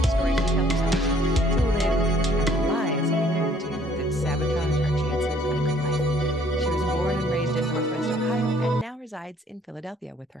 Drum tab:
HH |x---x-x-x---x---|x---x-x---------|----------------|----------------|
SD |---r--r-o-------|------r---------|----------------|----------------|
BD |o-------------o-|----------------|----------------|----------------|

HH |----------------|
SD |----------------|
BD |----------------|